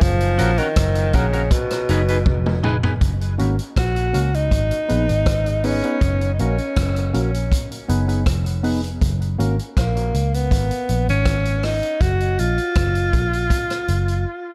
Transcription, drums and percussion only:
0.01 kick loud
0.01 closed hi-hat medium
0.20 closed hi-hat soft
0.39 closed hi-hat medium
0.58 closed hi-hat soft
0.76 kick loud
0.76 cross-stick loud
0.76 closed hi-hat loud
0.95 closed hi-hat medium
1.13 kick medium
1.13 closed hi-hat medium
1.33 closed hi-hat medium
1.51 kick loud
1.51 closed hi-hat medium
1.70 cross-stick medium
1.70 closed hi-hat medium
1.89 closed hi-hat medium
2.08 closed hi-hat soft
2.26 kick loud
2.26 high tom soft
2.46 mid tom medium
2.64 mid tom medium
2.83 floor tom medium
3.01 kick loud
3.01 closed hi-hat medium
3.21 closed hi-hat soft
3.39 closed hi-hat medium
3.59 closed hi-hat soft
3.76 kick loud
3.76 cross-stick loud
3.76 closed hi-hat medium
3.96 closed hi-hat soft
4.14 closed hi-hat medium
4.34 closed hi-hat medium
4.51 kick loud
4.51 closed hi-hat medium
4.71 closed hi-hat medium
4.89 closed hi-hat medium
5.09 closed hi-hat soft
5.26 kick loud
5.26 cross-stick loud
5.26 closed hi-hat medium
5.46 closed hi-hat medium
5.64 open hi-hat medium
5.84 closed hi-hat soft
6.01 kick medium
6.01 closed hi-hat medium
6.21 closed hi-hat soft
6.39 closed hi-hat medium
6.58 closed hi-hat soft
6.76 kick loud
6.76 cross-stick loud
6.76 closed hi-hat medium
6.96 closed hi-hat medium
7.14 closed hi-hat medium
7.34 closed hi-hat medium
7.52 kick medium
7.52 closed hi-hat loud
7.72 closed hi-hat medium
7.89 closed hi-hat medium
8.09 closed hi-hat soft
8.26 kick loud
8.26 cross-stick medium
8.26 closed hi-hat medium
8.46 closed hi-hat medium
8.64 open hi-hat medium
8.84 closed hi-hat soft
9.01 kick loud
9.01 closed hi-hat medium
9.22 closed hi-hat soft
9.40 closed hi-hat medium
9.59 closed hi-hat soft
9.77 kick loud
9.77 cross-stick loud
9.77 closed hi-hat medium
9.97 closed hi-hat medium
10.14 closed hi-hat medium
10.34 closed hi-hat medium
10.51 kick medium
10.51 closed hi-hat medium
10.71 closed hi-hat medium
10.89 closed hi-hat medium
11.09 closed hi-hat soft
11.26 kick medium
11.26 cross-stick loud
11.26 closed hi-hat medium
11.45 closed hi-hat medium
11.63 cross-stick medium
11.63 open hi-hat medium
11.83 closed hi-hat soft
12.01 kick loud
12.01 closed hi-hat medium
12.20 closed hi-hat soft
12.39 closed hi-hat medium
12.58 closed hi-hat soft
12.75 kick loud
12.75 cross-stick loud
12.75 closed hi-hat medium
12.95 closed hi-hat soft
13.13 kick medium
13.13 closed hi-hat medium
13.33 closed hi-hat medium
13.50 kick medium
13.50 closed hi-hat medium
13.70 cross-stick medium
13.70 closed hi-hat soft
13.88 closed hi-hat medium
14.08 closed hi-hat soft

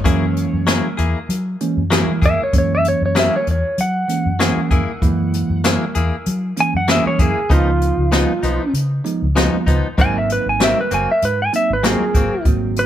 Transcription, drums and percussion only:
0.05 kick medium
0.05 closed hi-hat medium
0.36 closed hi-hat medium
0.67 snare loud
0.67 closed hi-hat medium
0.98 closed hi-hat medium
1.30 closed hi-hat medium
1.60 closed hi-hat medium
1.91 snare loud
1.91 closed hi-hat medium
2.22 kick loud
2.22 closed hi-hat medium
2.53 kick medium
2.53 closed hi-hat medium
2.85 closed hi-hat medium
3.15 snare loud
3.15 closed hi-hat medium
3.47 closed hi-hat medium
3.78 closed hi-hat medium
4.09 closed hi-hat medium
4.40 snare loud
4.40 closed hi-hat medium
4.71 kick loud
4.71 closed hi-hat medium
5.02 kick loud
5.02 closed hi-hat medium
5.33 closed hi-hat medium
5.64 snare loud
5.64 closed hi-hat medium
5.95 closed hi-hat medium
6.26 closed hi-hat medium
6.57 closed hi-hat medium
6.88 snare loud
6.88 closed hi-hat medium
7.19 kick loud
7.19 closed hi-hat medium
7.50 kick loud
7.50 closed hi-hat medium
7.81 closed hi-hat medium
8.12 snare loud
8.12 closed hi-hat medium
8.43 closed hi-hat medium
8.74 closed hi-hat medium
9.05 closed hi-hat medium
9.36 snare loud
9.36 closed hi-hat medium
9.67 kick loud
9.67 closed hi-hat medium
9.98 kick loud
9.98 closed hi-hat medium
10.29 closed hi-hat medium
10.60 snare loud
10.60 closed hi-hat medium
10.91 closed hi-hat medium
11.22 closed hi-hat medium
11.53 closed hi-hat medium
11.84 snare loud
11.84 closed hi-hat medium
12.14 kick medium
12.14 closed hi-hat medium
12.45 kick loud
12.45 closed hi-hat medium
12.76 closed hi-hat medium

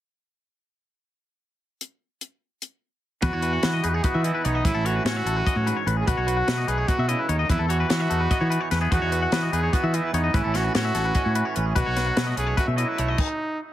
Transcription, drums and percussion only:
1.81 closed hi-hat medium
2.21 closed hi-hat soft
2.62 closed hi-hat medium
3.22 kick loud
3.22 closed hi-hat medium
3.42 closed hi-hat medium
3.63 snare medium
3.63 closed hi-hat medium
3.84 closed hi-hat medium
4.04 kick loud
4.04 closed hi-hat medium
4.24 closed hi-hat medium
4.45 closed hi-hat medium
4.65 kick loud
4.65 closed hi-hat medium
4.86 closed hi-hat medium
5.06 snare loud
5.06 closed hi-hat medium
5.27 closed hi-hat medium
5.47 kick loud
5.47 closed hi-hat medium
5.67 closed hi-hat medium
5.88 closed hi-hat medium
6.07 kick loud
6.07 closed hi-hat medium
6.28 closed hi-hat medium
6.48 snare medium
6.48 closed hi-hat medium
6.68 closed hi-hat medium
6.88 kick loud
6.88 closed hi-hat medium
7.09 closed hi-hat medium
7.29 closed hi-hat medium
7.50 kick medium
7.50 closed hi-hat medium
7.70 closed hi-hat medium
7.90 snare medium
7.90 closed hi-hat medium
8.11 closed hi-hat medium
8.31 kick loud
8.31 closed hi-hat medium
8.52 closed hi-hat medium
8.71 snare soft
8.71 closed hi-hat medium
8.92 kick loud
8.92 closed hi-hat medium
9.12 closed hi-hat soft
9.32 snare loud
9.32 closed hi-hat medium
9.53 closed hi-hat medium
9.73 kick loud
9.73 closed hi-hat medium
9.94 closed hi-hat medium
10.14 closed hi-hat medium
10.34 kick loud
10.34 closed hi-hat medium
10.55 snare soft
10.55 closed hi-hat medium
10.75 snare medium
10.75 closed hi-hat medium
10.95 snare soft
10.95 closed hi-hat medium
11.15 kick medium
11.15 closed hi-hat medium
11.35 closed hi-hat medium
11.56 closed hi-hat medium
11.76 kick loud
11.76 closed hi-hat medium
11.97 snare soft
11.97 closed hi-hat medium
12.17 snare loud
12.17 closed hi-hat medium
12.37 closed hi-hat medium
12.58 kick medium
12.58 closed hi-hat medium
12.78 closed hi-hat medium
12.98 closed hi-hat medium
13.18 kick medium
13.18 crash medium

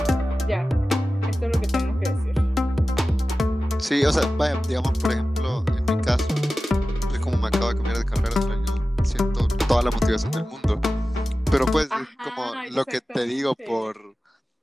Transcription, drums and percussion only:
0.05 closed hi-hat medium
0.09 kick loud
0.09 closed hi-hat medium
0.40 closed hi-hat medium
0.71 kick medium
0.91 snare loud
0.91 clap medium
0.91 closed hi-hat medium
1.33 closed hi-hat medium
1.54 kick medium
1.54 closed hi-hat medium
1.64 closed hi-hat medium
1.69 closed hi-hat medium
1.74 closed hi-hat medium
1.79 closed hi-hat medium
2.05 closed hi-hat medium
2.36 kick medium
2.57 closed hi-hat medium
2.78 kick loud
2.88 closed hi-hat medium
2.98 snare loud
2.98 clap medium
2.98 closed hi-hat medium
3.09 kick medium
3.19 closed hi-hat medium
3.30 closed hi-hat medium
3.40 kick loud
3.40 closed hi-hat medium
3.71 closed hi-hat medium
4.02 kick medium
4.22 snare loud
4.22 clap medium
4.22 closed hi-hat medium
4.64 closed hi-hat medium
4.85 kick medium
4.85 closed hi-hat medium
4.95 closed hi-hat medium
5.00 closed hi-hat medium
5.05 closed hi-hat medium
5.10 closed hi-hat medium
5.36 closed hi-hat medium
5.67 kick medium
5.67 cross-stick medium
5.88 closed hi-hat medium
6.09 kick loud
6.19 snare medium
6.19 closed hi-hat medium
6.29 snare medium
6.29 closed hi-hat medium
6.36 snare medium
6.43 snare medium
6.50 snare medium
6.50 closed hi-hat medium
6.57 snare loud
6.57 closed hi-hat medium
6.64 snare medium
6.64 closed hi-hat medium
6.71 kick loud
6.71 closed hi-hat soft
7.02 closed hi-hat medium
7.33 kick medium
7.53 snare loud
7.53 clap medium
7.53 closed hi-hat medium
7.95 closed hi-hat medium
8.16 kick medium
8.16 closed hi-hat medium
8.26 closed hi-hat medium
8.31 closed hi-hat medium
8.36 closed hi-hat medium
8.41 closed hi-hat medium
8.67 closed hi-hat medium
8.98 kick medium
9.19 closed hi-hat medium
9.40 kick loud
9.50 closed hi-hat medium
9.60 snare loud
9.60 clap medium
9.60 closed hi-hat medium
9.71 kick loud
9.81 closed hi-hat medium
9.92 closed hi-hat medium
10.02 kick loud
10.02 closed hi-hat medium
10.33 closed hi-hat medium
10.64 kick medium
10.84 snare loud
10.84 clap medium
10.84 closed hi-hat medium
11.26 closed hi-hat medium
11.47 kick medium
11.47 closed hi-hat medium
11.57 closed hi-hat medium
11.62 closed hi-hat medium
11.67 closed hi-hat medium
11.73 closed hi-hat medium

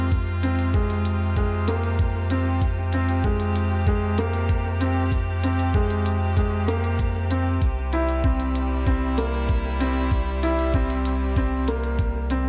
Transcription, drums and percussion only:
0.12 kick loud
0.12 closed hi-hat soft
0.43 closed hi-hat medium
0.59 closed hi-hat soft
0.74 kick loud
0.90 closed hi-hat soft
1.05 closed hi-hat medium
1.36 kick medium
1.36 closed hi-hat soft
1.68 closed hi-hat medium
1.83 closed hi-hat soft
1.99 kick loud
1.99 closed hi-hat soft
2.30 closed hi-hat medium
2.62 kick loud
2.62 closed hi-hat soft
2.93 closed hi-hat medium
3.09 closed hi-hat soft
3.24 kick loud
3.40 closed hi-hat soft
3.56 closed hi-hat medium
3.87 kick loud
3.87 closed hi-hat soft
4.18 closed hi-hat medium
4.33 closed hi-hat soft
4.49 kick loud
4.49 closed hi-hat soft
4.81 closed hi-hat medium
5.12 kick loud
5.12 closed hi-hat soft
5.44 closed hi-hat medium
5.59 closed hi-hat soft
5.74 kick loud
5.90 closed hi-hat soft
6.06 closed hi-hat medium
6.37 kick medium
6.37 closed hi-hat soft
6.68 closed hi-hat medium
6.84 closed hi-hat soft
6.99 kick loud
6.99 closed hi-hat soft
7.31 closed hi-hat medium
7.62 kick medium
7.62 closed hi-hat soft
7.93 closed hi-hat medium
8.09 closed hi-hat soft
8.24 kick loud
8.40 closed hi-hat soft
8.55 closed hi-hat medium
8.87 kick medium
8.87 closed hi-hat soft
9.18 closed hi-hat medium
9.34 closed hi-hat soft
9.49 kick medium
9.49 closed hi-hat soft
9.81 closed hi-hat medium
10.11 kick medium
10.11 closed hi-hat soft
10.43 closed hi-hat medium
10.59 closed hi-hat soft
10.74 kick loud
10.90 closed hi-hat soft
11.05 closed hi-hat medium
11.36 kick medium
11.36 closed hi-hat soft
11.68 closed hi-hat medium
11.84 closed hi-hat soft
11.99 kick loud
11.99 closed hi-hat soft
12.30 closed hi-hat medium

